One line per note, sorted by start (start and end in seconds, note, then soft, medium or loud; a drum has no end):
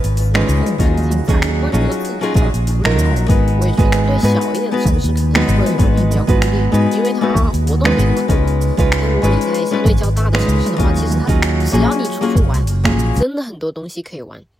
0.04 0.42 G#1 medium
0.04 open hi-hat soft
0.04 cabasa soft
0.17 open hi-hat medium
0.17 cabasa soft
0.34 0.76 G#3 medium
0.34 0.76 C#4 medium
0.34 0.76 D#4 medium
0.34 0.77 F4 medium
0.34 0.77 B4 loud
0.34 finger snap medium
0.34 mid tom medium
0.48 0.61 C#2 medium
0.48 cabasa medium
0.66 mid tom medium
0.66 open hi-hat soft
0.66 cabasa soft
0.78 1.19 D#2 medium
0.78 1.24 F#3 medium
0.78 1.24 C#4 medium
0.78 1.24 D#4 medium
0.78 1.25 F4 medium
0.78 1.25 G#4 medium
0.78 kick loud
0.78 open hi-hat medium
0.78 cabasa soft
0.97 mid tom medium
0.97 open hi-hat soft
1.11 mid tom medium
1.11 cabasa medium
1.28 1.66 D#2 medium
1.28 1.69 F#3 medium
1.28 1.70 C#4 medium
1.28 1.70 D#4 medium
1.28 1.70 F4 medium
1.28 1.71 G#4 loud
1.28 kick loud
1.28 open hi-hat soft
1.28 cabasa soft
1.42 finger snap medium
1.42 open hi-hat medium
1.42 cabasa soft
1.72 1.86 A#1 medium
1.72 2.18 F#3 medium
1.72 2.18 C#4 medium
1.72 2.18 D#4 medium
1.72 2.18 F4 medium
1.72 2.19 G#4 loud
1.72 cabasa medium
1.92 open hi-hat soft
1.92 cabasa soft
2.05 open hi-hat soft
2.05 cabasa soft
2.21 2.32 F#3 medium
2.21 2.33 C#4 medium
2.21 2.33 D#4 medium
2.21 2.33 F4 medium
2.21 2.33 G#4 loud
2.21 open hi-hat soft
2.34 2.48 A#1 medium
2.34 2.47 F#3 loud
2.34 2.47 C#4 medium
2.34 2.48 D#4 medium
2.34 2.48 F4 medium
2.34 2.48 G#4 loud
2.34 kick loud
2.34 cabasa medium
2.54 2.85 A#1 medium
2.54 open hi-hat soft
2.54 cabasa soft
2.67 open hi-hat medium
2.67 cabasa soft
2.84 2.98 A#1 medium
2.84 3.26 F#3 loud
2.84 3.26 C#4 medium
2.84 3.26 D#4 medium
2.84 3.26 F4 medium
2.84 3.27 A#4 loud
2.84 finger snap medium
2.84 mid tom medium
2.98 3.17 D#2 medium
2.98 cabasa medium
3.16 3.25 A#1 medium
3.16 open hi-hat soft
3.16 cabasa soft
3.28 3.70 G#1 loud
3.28 3.74 G#3 medium
3.28 3.74 B3 medium
3.28 3.74 D#4 medium
3.28 3.75 F#4 medium
3.28 3.75 B4 medium
3.28 kick loud
3.28 open hi-hat medium
3.28 cabasa soft
3.48 open hi-hat soft
3.62 cabasa medium
3.77 4.16 G#1 medium
3.77 4.19 G#3 loud
3.77 4.20 B3 medium
3.77 4.20 D#4 medium
3.77 4.20 F#4 medium
3.77 4.20 B4 loud
3.77 kick loud
3.77 open hi-hat soft
3.77 cabasa soft
3.92 finger snap medium
3.92 open hi-hat medium
3.92 cabasa soft
4.22 4.35 G#2 medium
4.22 4.68 G#3 medium
4.22 4.68 B3 medium
4.22 4.68 D#4 medium
4.22 4.68 F#4 medium
4.22 4.69 B4 medium
4.22 cabasa medium
4.41 open hi-hat soft
4.41 cabasa soft
4.55 open hi-hat medium
4.55 cabasa soft
4.71 4.86 G#3 medium
4.71 4.87 B3 medium
4.71 4.87 D#4 medium
4.71 4.87 F#4 medium
4.71 4.88 B4 loud
4.86 4.98 D#2 medium
4.86 kick loud
4.86 mid tom medium
4.86 cabasa medium
5.04 5.42 D#2 medium
5.04 open hi-hat soft
5.04 cabasa soft
5.17 open hi-hat medium
5.17 cabasa soft
5.34 5.76 G#3 medium
5.34 5.76 B3 medium
5.34 5.76 D#4 medium
5.34 5.77 F#4 medium
5.34 5.77 B4 loud
5.34 finger snap medium
5.34 mid tom medium
5.48 5.60 G#1 loud
5.48 cabasa medium
5.66 mid tom medium
5.66 open hi-hat soft
5.66 cabasa soft
5.78 6.20 G#1 loud
5.78 6.24 G#3 medium
5.78 6.24 B3 medium
5.78 6.24 D#4 medium
5.78 6.24 F#4 medium
5.78 6.25 B4 medium
5.78 kick loud
5.78 open hi-hat medium
5.78 cabasa soft
5.97 mid tom medium
5.97 open hi-hat soft
6.11 mid tom medium
6.11 cabasa medium
6.27 6.66 G#1 medium
6.27 6.69 G#3 medium
6.27 6.70 B3 medium
6.27 6.70 D#4 medium
6.27 6.70 F#4 medium
6.27 6.70 B4 loud
6.27 kick loud
6.27 open hi-hat soft
6.27 cabasa soft
6.42 finger snap medium
6.42 open hi-hat medium
6.42 cabasa soft
6.72 6.85 G#2 medium
6.72 7.17 G#3 medium
6.72 7.18 B3 medium
6.72 7.18 D#4 medium
6.72 7.18 F#4 medium
6.72 7.18 B4 loud
6.72 cabasa medium
6.91 open hi-hat soft
6.91 cabasa soft
7.05 open hi-hat medium
7.05 cabasa soft
7.21 7.36 G#3 medium
7.21 7.37 B3 medium
7.21 7.37 D#4 medium
7.21 7.37 F#4 medium
7.21 7.38 B4 loud
7.36 7.48 D#2 medium
7.36 kick loud
7.36 cabasa medium
7.53 7.91 D#2 medium
7.53 open hi-hat soft
7.53 cabasa soft
7.67 open hi-hat medium
7.67 cabasa soft
7.84 8.26 G#3 medium
7.84 8.26 B3 medium
7.84 8.26 D#4 medium
7.84 8.27 F#4 medium
7.84 8.27 B4 loud
7.84 finger snap medium
7.84 mid tom medium
7.98 8.10 G#1 loud
7.98 cabasa medium
8.17 open hi-hat soft
8.17 cabasa soft
8.28 8.70 C#2 loud
8.28 8.74 G#3 medium
8.28 8.74 C#4 medium
8.28 8.74 D#4 medium
8.28 8.74 F4 medium
8.28 8.75 B4 medium
8.28 kick loud
8.28 open hi-hat medium
8.28 cabasa soft
8.47 open hi-hat soft
8.61 cabasa medium
8.77 9.16 C#2 medium
8.77 9.19 G#3 loud
8.77 9.20 C#4 medium
8.77 9.20 D#4 medium
8.77 9.20 F4 medium
8.77 9.20 B4 loud
8.77 kick loud
8.77 open hi-hat soft
8.77 cabasa soft
8.92 finger snap medium
8.92 open hi-hat medium
8.92 cabasa soft
9.22 9.35 G#1 medium
9.22 9.67 G#3 medium
9.22 9.68 C#4 medium
9.22 9.68 D#4 medium
9.22 9.68 F4 medium
9.22 9.69 B4 loud
9.22 cabasa medium
9.41 open hi-hat soft
9.41 cabasa soft
9.54 open hi-hat medium
9.54 cabasa soft
9.71 9.86 G#3 medium
9.71 9.87 C#4 medium
9.71 9.87 D#4 medium
9.71 9.87 F4 medium
9.71 9.87 B4 loud
9.85 9.98 G#1 medium
9.85 kick loud
9.85 mid tom medium
9.85 cabasa medium
10.03 10.41 G#1 medium
10.03 open hi-hat soft
10.03 cabasa soft
10.17 open hi-hat medium
10.17 cabasa soft
10.33 10.75 G#3 loud
10.33 10.76 C#4 medium
10.33 10.76 D#4 medium
10.33 10.76 F4 medium
10.33 10.76 B4 loud
10.33 finger snap medium
10.33 mid tom medium
10.48 10.60 C#2 loud
10.48 cabasa medium
10.66 mid tom medium
10.66 open hi-hat soft
10.66 cabasa soft
10.78 11.19 D#2 loud
10.78 11.24 F#3 medium
10.78 11.24 C#4 medium
10.78 11.24 D#4 medium
10.78 11.24 F4 medium
10.78 11.25 G#4 loud
10.78 kick loud
10.78 open hi-hat medium
10.78 cabasa soft
10.98 mid tom medium
10.98 open hi-hat soft
11.11 mid tom medium
11.11 cabasa medium
11.27 11.66 D#2 medium
11.27 11.69 F#3 loud
11.27 11.69 C#4 medium
11.27 11.70 D#4 medium
11.27 11.70 F4 medium
11.27 11.70 G#4 loud
11.27 kick loud
11.27 open hi-hat soft
11.27 cabasa soft
11.42 finger snap medium
11.42 open hi-hat medium
11.42 cabasa soft
11.60 open hi-hat soft
11.72 11.85 A#1 medium
11.72 12.17 F#3 loud
11.72 12.18 A#3 medium
11.72 12.18 C#4 medium
11.72 12.18 F4 medium
11.72 12.18 G#4 loud
11.72 cabasa medium
11.91 open hi-hat soft
11.91 cabasa soft
12.05 open hi-hat medium
12.05 cabasa soft
12.21 12.36 F#3 medium
12.21 12.37 A#3 medium
12.21 12.37 C#4 medium
12.21 12.37 F4 medium
12.21 12.37 G#4 loud
12.21 open hi-hat soft
12.36 12.54 F#1 medium
12.36 kick loud
12.36 cabasa medium
12.54 12.67 C#2 medium
12.54 open hi-hat soft
12.54 cabasa soft
12.67 12.98 F#1 loud
12.67 open hi-hat medium
12.67 cabasa soft
12.84 13.23 F#3 medium
12.84 13.23 A#3 medium
12.84 13.23 C#4 medium
12.84 13.23 F4 medium
12.84 13.23 G#4 loud
12.84 finger snap medium
12.84 kick medium
12.84 mid tom medium
12.84 open hi-hat soft
12.98 13.10 A#1 loud
12.98 cabasa medium
13.16 13.23 C#2 loud
13.16 open hi-hat soft
13.16 cabasa soft